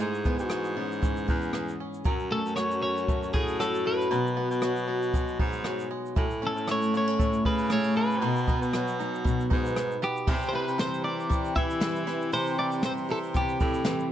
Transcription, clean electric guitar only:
Already playing: G#4
0.45 F#4
2.32 A4
2.56 C#5
2.83 C#5
3.34 G#4
3.60 A4
3.87 B4
6.47 A4
6.71 C#5
6.97 C#5
7.46 B4
7.72 C#5
7.97 B4
10.04 G4
10.49 C5
10.55 B4
10.81 C5
11.04 D5
11.56 E5
12.34 C5
12.59 D5
12.86 C5
13.12 A4
13.37 G4

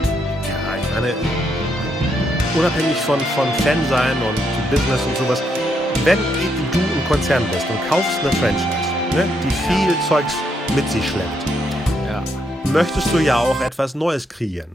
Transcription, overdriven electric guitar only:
0.04 G2
0.43 D3
0.84 E3
1.23 F2
1.63 D#3
2.01 A3
2.40 A#2 D3 A#3 D4 F4
2.79 A#3 D4 F4
3.19 D3 A#3 D4 F4
3.58 A#3 D4 F4
3.98 D3 A#3 D4 F4
4.37 A#3 D4 F4
4.76 C3 E3 G3 C4 E4
5.16 G3 C4 E4
5.56 E3 G3 C4 E4
5.95 G3 C4 E4
6.34 E3 G3 C4 E4
6.73 G3 C4 E4
7.13 F3 G3 C4 F4
7.53 G3 C4 F4
7.91 F3 G3 C4 F4
8.31 G3 C4 F4
8.70 F3 G3 C4 F4
9.09 G3 C4 F4
9.49 D3 A3 D4 F4
9.89 A3 D4 F4
10.28 D3 A3 D4 F4
10.67 A3 D4 F4
11.07 D3 A3 D4 F4
11.47 A3 D4 F4

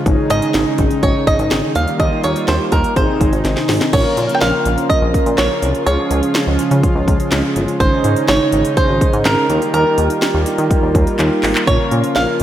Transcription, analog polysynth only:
0.06 C#4 D#4 G#4
1.75 A#3 D#4 G4
2.96 C4 D#4 G#4
3.93 C#4 F4 A#4
5.87 C#4 F4 G#4
7.80 C#4 D#4 G#4
9.49 D#4 G4 A#4
11.67 C#4 F4 A#4

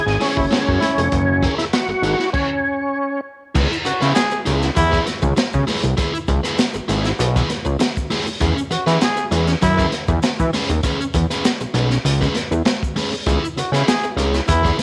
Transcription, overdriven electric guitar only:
0.20 E4 G#4 C#5
0.36 muted overdriven electric guitar stroke
0.51 E4 G#4 C#5
0.82 muted overdriven electric guitar stroke
0.98 muted overdriven electric guitar stroke
1.43 E4 G#4 A#4
1.89 muted overdriven electric guitar stroke
2.03 E4 G#4 A#4
2.19 muted overdriven electric guitar stroke
3.55 E4 G#4 B4
3.72 muted overdriven electric guitar stroke
3.85 muted overdriven electric guitar stroke
4.01 E4 G#4 B4
4.16 muted overdriven electric guitar stroke
4.32 muted overdriven electric guitar stroke
4.46 E4 G#4 B4
4.62 muted overdriven electric guitar stroke
4.75 muted overdriven electric guitar stroke
4.91 E4 G#4 B4
5.06 muted overdriven electric guitar stroke
5.22 muted overdriven electric guitar stroke
5.36 muted overdriven electric guitar stroke
5.67 E4 G#4 B4
5.83 muted overdriven electric guitar stroke
5.97 E4 G#4 B4
6.13 muted overdriven electric guitar stroke
6.28 muted overdriven electric guitar stroke
6.43 E4 G#4 B4
6.57 muted overdriven electric guitar stroke
6.74 muted overdriven electric guitar stroke
6.88 E4 G#4 B4
7.05 muted overdriven electric guitar stroke
7.20 muted overdriven electric guitar stroke
7.36 E4 G#4 B4
7.50 muted overdriven electric guitar stroke
7.65 muted overdriven electric guitar stroke
7.79 muted overdriven electric guitar stroke
8.10 E4 G#4 B4
8.26 muted overdriven electric guitar stroke
8.41 C#4 G#4 B4
8.56 muted overdriven electric guitar stroke
8.71 muted overdriven electric guitar stroke
8.86 C#4 G#4 B4
9.01 muted overdriven electric guitar stroke
9.17 muted overdriven electric guitar stroke
9.31 C#4 G#4 B4
9.48 muted overdriven electric guitar stroke
9.62 muted overdriven electric guitar stroke
9.78 C#4 G#4 B4
9.92 muted overdriven electric guitar stroke
10.09 muted overdriven electric guitar stroke
10.23 muted overdriven electric guitar stroke
10.53 C#4 G#4 B4
10.70 muted overdriven electric guitar stroke
10.83 C#4 G#4 B4
10.99 muted overdriven electric guitar stroke
11.15 muted overdriven electric guitar stroke
11.31 C#4 G#4 B4
11.45 muted overdriven electric guitar stroke
11.61 muted overdriven electric guitar stroke
11.74 C#4 G#4 B4
11.91 muted overdriven electric guitar stroke
12.05 muted overdriven electric guitar stroke
12.21 C#4 G#4 B4
12.36 muted overdriven electric guitar stroke
12.52 muted overdriven electric guitar stroke
12.65 muted overdriven electric guitar stroke
12.96 C#4 G#4 B4
13.12 muted overdriven electric guitar stroke
13.27 E4 G#4 B4
13.43 muted overdriven electric guitar stroke
13.57 muted overdriven electric guitar stroke
13.73 E4 G#4 B4
13.88 muted overdriven electric guitar stroke
14.04 muted overdriven electric guitar stroke
14.17 E4 G#4 B4
14.34 muted overdriven electric guitar stroke
14.48 muted overdriven electric guitar stroke
14.63 E4 G#4 B4
14.78 muted overdriven electric guitar stroke

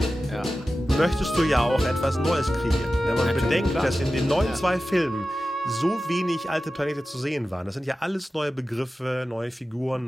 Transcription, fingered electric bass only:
0.00 B1
0.23 C#2
0.67 D#2
0.78 B1
0.89 C#2
1.34 G#1
1.56 C#3
1.78 F1
2.01 F1
2.47 A#1
2.70 A#1
3.17 F2
3.42 A#2
3.65 C#2
3.77 D#2
3.90 F2
4.02 C#2
4.16 C#2
4.40 C#2

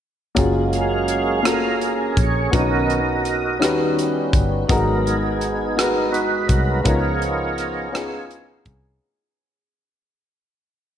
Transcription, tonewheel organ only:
0.36 F#3 G#3 A#3
0.73 C#4 G#4 F5
1.47 C#4 G#4 A#4
2.18 C#5
2.53 D#3 B3 C#4 F#4 A#4 D#5
3.60 G3 B3 C#4
4.67 F#3 B3 A#4
5.06 B3 D#4 G#4
5.77 A#4
6.05 A#4
6.12 D#4 F#4 B4
6.47 F#3 B3 A#4
6.84 F3 B3 D#4 F4 G#4 A#4 C#5

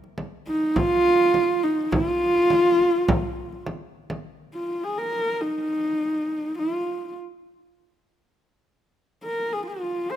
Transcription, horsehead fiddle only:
0.47 D#4
0.77 F4
1.63 D#4
1.92 F4
4.54 F4
4.84 G#4
4.98 A#4
5.41 D#4
6.59 F4
9.23 A#4
9.53 G#4
9.67 F4
10.11 C5

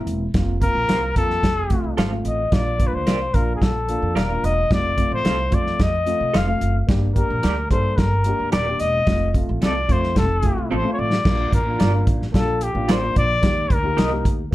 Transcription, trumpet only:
0.63 A#4
1.18 A4
2.27 D#5
2.53 D5
2.87 B4
2.95 C5
3.35 A#4
3.56 G#4
3.62 A4
4.16 A#4
4.45 D#5
4.73 D5
5.14 C5
5.54 D5
5.83 D#5
6.37 F5
7.16 A#4
7.71 C5
7.99 A#4
8.52 D5
8.80 D#5
9.65 D5
9.92 C5
10.18 A4
10.73 C5
10.93 C#5
10.99 D5
11.55 A#4
12.35 A4
12.63 G4
12.91 C5
13.18 D5
13.73 A#4

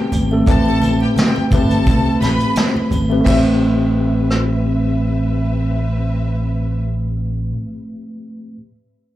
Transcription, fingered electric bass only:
0.13 G#1
0.48 A1
1.38 muted fingered electric bass stroke
1.52 G1
1.87 C2
2.22 A1
2.92 G#1
3.27 A1

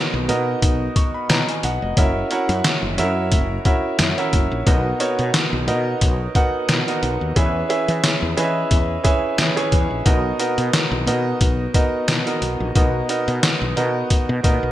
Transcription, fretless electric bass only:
0.14 B1
0.29 B2
0.62 B1
1.30 B2
1.64 B1
1.82 F1
1.97 F#1
2.49 F#2
2.82 F#1
2.98 F#2
3.32 F#1
4.00 F#2
4.33 F#1
4.52 A#1
4.67 B1
5.19 B2
5.53 B1
5.68 B2
6.02 B1
6.69 B2
7.03 B1
7.21 D#2
7.36 E2
7.88 E3
8.22 E2
8.38 E3
8.71 E2
9.38 E3
9.72 E2
9.91 A#1
10.06 B1
10.58 B2
10.91 B1
11.07 B2
11.41 B1
12.08 B2
12.42 B1
12.60 A#1
12.76 B1
13.28 B2
13.62 B1
13.77 B2
14.29 B2
14.44 A#2
14.63 B1

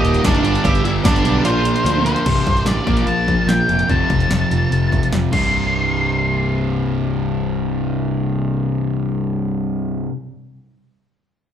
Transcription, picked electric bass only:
0.03 D#1
0.24 F#1
0.43 G1
0.65 G1
0.84 G1
1.05 G1
1.24 B1
1.44 A#1
1.85 D2
2.26 C1
2.47 C1
2.66 A1
2.87 A#1
3.06 A#1
3.47 A#1
3.69 F1
3.89 F1
4.10 F1
4.30 F1
4.52 F1
4.71 F1
5.13 F1
5.33 C1

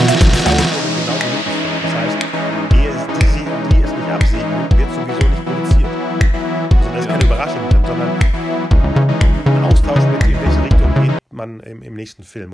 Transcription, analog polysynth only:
Already playing: E3 F#3 B3 E4 F#4
0.58 E3 F#3 B3 E4 F#4
0.71 E3 G#3 C#4 D#4
1.08 E3 G#3 C#4 D#4
1.46 E3 G#3 C#4 D#4
1.83 E3 G#3 C#4 D#4
2.33 E3 G#3 C#4 D#4
2.71 E3 G#3 C#4 E4
3.08 E3 G#3 C#4 D#4
3.46 E3 G#3 C#4 D#4
3.83 E3 G#3 C#4 D#4
4.33 E3 G#3 C#4 D#4
4.71 E3 F#3 B3 E4
5.09 E3 F#3 B3 E4
5.46 E3 F#3 B3 E4
5.84 E3 F#3 B3 E4
6.34 E3 F#3 B3 E4
6.71 E3 F#3 B3 F#4
7.09 E3 F#3 B3 E4
7.46 E3 F#3 B3 E4
7.83 E3 F#3 B3 E4
8.33 E3 F#3 B3 E4
8.71 E3 G#3 C#4 D#4
9.08 E3 G#3 C#4 D#4
9.46 E3 G#3 C#4 D#4
9.83 E3 G#3 C#4 D#4
10.34 E3 G#3 C#4 D#4
10.71 E3 G#3 C#4 E4
11.08 E3 G#3 C#4 D#4

